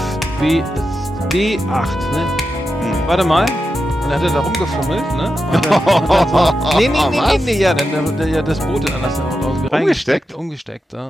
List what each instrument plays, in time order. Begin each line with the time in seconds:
Already playing: fretless electric bass G#1, analog synth pad C#3 F#3 G#3 A#3 D#4, grand piano C#4 D#4 F#4 A#4, muted trumpet D#4
0.11 cabasa
0.22 fretless electric bass G#1, finger snap, kick, cabasa
0.37 grand piano C#4 D#4 F#4 C#5, low conga, cabasa
0.50 fretless electric bass D#2, muted trumpet F#4, cabasa
0.64 high conga, low conga, cabasa
0.76 fretless electric bass F#1, analog synth pad F#3 B3 E4, muted trumpet G#4, kick, high bongo, cabasa
0.93 cabasa
1.05 cabasa
1.16 fretless electric bass F#2, grand piano B3 C#4
1.21 grand piano E4 G#4, cabasa
1.30 finger snap, kick, cabasa
1.47 cabasa
1.56 fretless electric bass F#2, muted trumpet B4, high conga, cabasa
1.73 low conga, cabasa
1.83 grand piano B3 C#4 E4 A#4, kick, cabasa
2.00 fretless electric bass F#1, high conga, cabasa
2.10 grand piano B3 C#4 E4 G#4, cabasa
2.27 high bongo, low conga, cabasa
2.39 fretless electric bass C#2, finger snap, kick, cabasa
2.52 grand piano B3 C#4 E4 B4, high bongo, cabasa
2.66 fretless electric bass F#1, muted trumpet D#4, cabasa
2.82 high conga, cabasa
2.91 fretless electric bass D#2, analog synth pad C#3 F3 G#3 A#3 D#4, grand piano C#4 F4 G#4 A#4, kick, high bongo, low conga, cabasa
3.09 cabasa
3.21 muted trumpet F#4, cabasa
3.32 fretless electric bass A#1, grand piano C#4 F4, high conga
3.37 grand piano G#4 A#4, cabasa
3.47 muted trumpet G#4, finger snap, cabasa
3.64 cabasa
3.74 fretless electric bass A#1, muted trumpet A#4, cabasa
3.90 kick, cabasa
4.00 grand piano C#4 F4 G#4 C#5, cabasa
4.16 fretless electric bass D#2, high conga, cabasa
4.27 grand piano C#4 F4 G#4 A#4, high bongo, low conga, cabasa
4.44 low conga, cabasa
4.54 fretless electric bass D#2, finger snap, high conga, cabasa
4.69 grand piano C#4 F4 G#4 D#5, cabasa
4.82 fretless electric bass A#1, muted trumpet D#4, cabasa
4.98 high conga, cabasa
5.09 fretless electric bass A#1, analog synth pad C3 G#3, high bongo, low conga, cabasa
5.26 cabasa
5.37 muted trumpet F4, cabasa
5.48 grand piano C4 D#4, high conga
5.52 fretless electric bass A#2, grand piano F4 G#4, cabasa
5.63 muted trumpet G4, finger snap, cabasa
5.80 cabasa
5.86 muted trumpet A#4, high conga
5.90 fretless electric bass A#2, muted trumpet G#4, cabasa
6.06 kick, cabasa
6.14 grand piano C4 D#4 F4 A#4, cabasa
6.32 fretless electric bass A#1, high conga, low conga, cabasa
6.41 grand piano C4 D#4 F4 G#4, kick, cabasa
6.61 cabasa
6.70 fretless electric bass A#1, finger snap, high conga, cabasa
6.84 grand piano C4 D#4 F4 C5, kick, high bongo, cabasa
6.98 fretless electric bass F2, cabasa
7.14 high conga, cabasa
7.25 fretless electric bass G#1, analog synth pad C#3 F#3, kick, high bongo, low conga, cabasa
7.41 cabasa
7.53 cabasa
7.64 fretless electric bass G#2, grand piano C#4 D#4, high conga
7.68 grand piano F#4 A#4, cabasa
7.79 finger snap, cabasa
7.95 cabasa
8.06 fretless electric bass G#2, high conga, cabasa
8.22 kick, cabasa
8.31 grand piano C#4 D#4 F#4 C5, cabasa
8.49 fretless electric bass G#1, high conga, cabasa
8.58 grand piano C#4 D#4 F#4 A#4, high bongo, low conga, cabasa
8.76 low conga, cabasa
8.87 fretless electric bass G#1, finger snap, high conga, cabasa
9.01 grand piano C#4 D#4 F#4 C#5, cabasa
9.14 fretless electric bass D#2, muted trumpet D#4, cabasa
9.30 high conga, cabasa
9.41 fretless electric bass F#1, analog synth pad B3 E4, high bongo, low conga, cabasa
9.58 cabasa